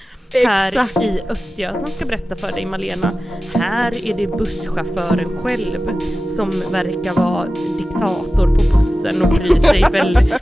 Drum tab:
HH |-o-o-o-o|-o-o-o-o|-o-o-o-o|-o-o-o-o|

HH |-o-o-o-o|